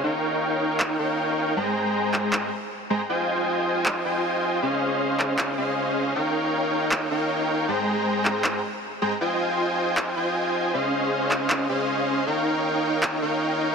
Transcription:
<<
  \new Staff \with { instrumentName = "Supersaw synth" } { \time 4/4 \key ees \mixolydian \tempo 4 = 157 <ees' bes' des'' f'' g''>2~ <ees' bes' des'' f'' g''>8 <ees' bes' des'' f'' g''>4. | <aes aes' c'' g'' bes''>2~ <aes aes' c'' g'' bes''>8 r4 <aes aes' c'' g'' bes''>8 | <f' c'' ees'' g'' aes''>2~ <f' c'' ees'' g'' aes''>8 <f' c'' ees'' g'' aes''>4. | <des' aes' c'' ees'' f''>2~ <des' aes' c'' ees'' f''>8 <des' aes' c'' ees'' f''>4. |
<ees' bes' des'' f'' g''>2~ <ees' bes' des'' f'' g''>8 <ees' bes' des'' f'' g''>4. | <aes aes' c'' g'' bes''>2~ <aes aes' c'' g'' bes''>8 r4 <aes aes' c'' g'' bes''>8 | <f' c'' ees'' g'' aes''>2~ <f' c'' ees'' g'' aes''>8 <f' c'' ees'' g'' aes''>4. | <des' aes' c'' ees'' f''>2~ <des' aes' c'' ees'' f''>8 <des' aes' c'' ees'' f''>4. |
<ees' bes' des'' f'' g''>2~ <ees' bes' des'' f'' g''>8 <ees' bes' des'' f'' g''>4. | }
  \new DrumStaff \with { instrumentName = "Drums" } \drummode { \time 4/4 r4 r4 hc4 r4 | r4 r8 hc8 hc4 r4 | r4 r4 hc4 r4 | r4 r8 hc8 hc4 r4 |
r4 r4 hc4 r4 | r4 r8 hc8 hc4 r4 | r4 r4 hc4 r4 | r4 r8 hc8 hc4 r4 |
r4 r4 hc4 r4 | }
>>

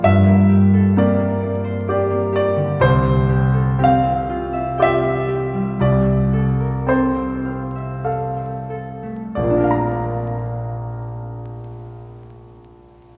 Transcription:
<<
  \new Staff \with { instrumentName = "Grand piano" } { \time 3/4 \key bes \lydian \tempo 4 = 58 << { e''4 d''4 r8 d''8 | c''4 f''4 e''4 | d''4 c''4 r4 | <bes,, bes, d' bes' d'' f'' bes''>2. | } \\ { g,4 bes4 <g' d''>4 | c,4 c'4 <f' g'>4 | c,4 c'4 <a' f''>4 | r2. | } >> }
  \new Staff \with { instrumentName = "Harp" } { \time 3/4 \key bes \lydian <g, bes d''>16 bes16 g'16 a'16 g'16 bes16 d''16 c''16 d''16 bes16 g'16 d16 | c16 c'16 g'16 a'16 g'16 c'16 f'16 e''16 g''16 c'16 g'16 g16 | c16 c'16 a'16 bes'16 a'16 c'16 f''16 e''16 f''16 c'16 a'16 a16 | <bes, bes d' bes' f'' bes''>2. | }
>>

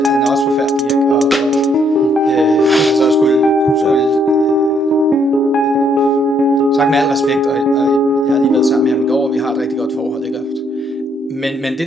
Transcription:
<<
  \new Staff \with { instrumentName = "Tine electric piano" } { \time 4/4 \key c \phrygian \tempo 4 = 142 <des' aes' aes''>4 aes'4 des'8 aes'4 des'8 | ees'8 g'8 g''8 ees'8 g'4 ees'8 g'8 | g''4 g'4 ees'8 g'4 ees'8 | des'8 aes'8 aes''8 des'8 aes'4 des'8 aes'8 |
aes''4 aes'4 des'8 aes'4 des'8 | <c' ees' g'>1~ | <c' ees' g'>1 | }
  \new DrumStaff \with { instrumentName = "Drums" } \drummode { \time 4/4 hh8 hh8 r8 hh16 hh16 hh8. hh16 <hc sn>8 hh16 hh16 | r4 r4 r4 r4 | r4 r4 r4 r4 | r4 r4 r4 r4 |
r4 r4 r4 r4 | r4 r4 r4 r4 | r4 r4 r4 r4 | }
>>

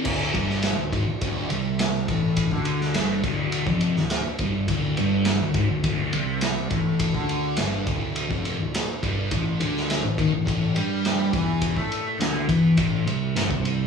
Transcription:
<<
  \new Staff \with { instrumentName = "Distorted electric guitar" } { \clef bass \time 4/4 \key d \minor \tempo 4 = 104 d,8 g,8. d,16 gis,16 d,16 d,8 c4 a,8~ | a,16 d8. g,8 d,8. f,8 d,8 r16 g,8 | d,8 g,8. d,16 gis,16 d,16 d,8 c4 a,8~ | a,16 d8. g,8 d,8. f,8 d,8 r16 g,8 |
a,8 d8. a,16 ees16 a,16 a,8 g4 e8~ | e16 a8. d8 e8 a,8 c8 g,16 c8. | }
  \new Staff \with { instrumentName = "Picked electric bass" } { \clef bass \time 4/4 \key d \minor d,,8 g,,8. d,,16 gis,,16 d,,16 d,,8 c,4 a,,8~ | a,,16 d,8. g,,8 d,,8. f,,8 d,,8 r16 g,,8 | d,,8 g,,8. d,,16 gis,,16 d,,16 d,,8 c,4 a,,8~ | a,,16 d,8. g,,8 d,,8. f,,8 d,,8 r16 g,,8 |
a,,8 d,8. a,,16 ees,16 a,,16 a,,8 g,4 e,8~ | e,16 a,8. d,8 e,8 a,,8 c,8 g,,16 c,8. | }
  \new DrumStaff \with { instrumentName = "Drums" } \drummode { \time 4/4 <cymc bd>8 <bd cymr>16 sn16 <cymr sn>8 <bd cymr>8 <bd cymr>8 cymr8 <cymr sn>8 <bd cymr>8 | <bd cymr>16 bd16 cymr16 sn16 <cymr sn>8 <bd cymr>8 cymr16 bd16 cymr16 sn16 <cymr sn>8 <bd cymr>8 | <bd cymr>8 cymr8 <cymr sn>8 <bd cymr>8 <bd cymr>8 cymr8 <cymr sn>8 <bd cymr>8 | <bd cymr>16 bd16 cymr8 <cymr sn>8 <bd cymr>8 cymr16 bd16 cymr8 <cymr sn>8 <bd cymr>8 |
<bd cymr>8 cymr16 sn16 <cymr sn>8 <bd cymr>8 <bd cymr>8 cymr8 <cymr sn>8 <bd cymr>8 | <bd cymr>16 bd16 cymr8 <cymr sn>8 <bd cymr>8 <bd cymr>8 cymr8 <cymr sn>16 bd16 cymr8 | }
>>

